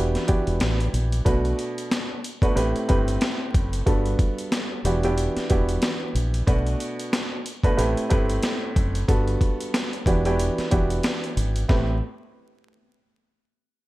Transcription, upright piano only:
Already playing: E3 B3 D4 F#4 G4
0.27 E3 B3 D4 F#4 G4
1.25 B2 A3 D4 F#4 B4
2.42 B2 A3 D4 F#4 B4
2.55 A2 A3 C4 G4 B4
2.88 A2 A3 C4 G4 B4
3.86 G2 G3 B3 F#4 A4
4.85 E3 B3 D4 F#4 G4
5.04 E3 B3 D4 F#4 G4
5.50 E3 B3 D4 F#4 G4
6.47 B2 A3 D4 F#4 B4
7.64 B2 A3 D4 F#4 B4
7.77 A2 A3 C4 G4 B4
8.10 A2 A3 C4 G4 B4
9.08 G2 G3 B3 F#4 A4
10.06 E3 B3 D4 F#4 G4
10.26 E3 B3 D4 F#4 G4
10.71 E3 B3 D4 F#4 G4
11.69 A2 A3 C4 G4 B4

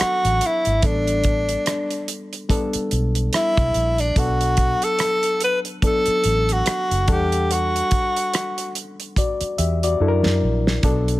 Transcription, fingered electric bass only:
0.01 muted fingered electric bass stroke
0.25 A1
0.66 G#1
0.83 A1
2.75 muted fingered electric bass stroke
2.92 B1
3.58 B1
3.75 A#1
4.16 B1
6.07 muted fingered electric bass stroke
6.25 A1
6.67 muted fingered electric bass stroke
6.91 F#1
7.09 E2
9.41 muted fingered electric bass stroke
9.59 E2
10.00 F#2
10.25 F#2
10.43 A#1
10.84 B1

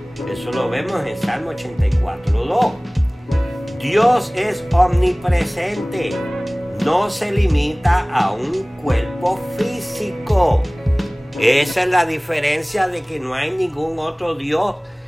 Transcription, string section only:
Already playing: C#3 E3 B3
0.53 F#2 E3
3.31 C#3 E3 B3
6.09 F#2 E3
8.89 C#3 E3
11.69 F#2 E3

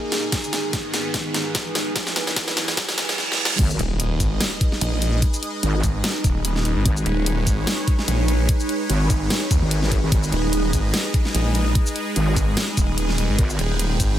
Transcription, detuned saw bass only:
3.79 D#1
4.20 G#1
4.81 A#1
5.83 G#1
6.24 D#1
6.65 D#1
6.76 G#1
7.06 D#1
7.47 G#1
8.08 A#1
9.10 G#1
9.51 D#2
10.32 D#1
10.73 G#1
11.34 A#1
12.36 G#1
12.77 D#1
13.18 D#1
13.29 G#1
13.59 D#1
14.00 G#1

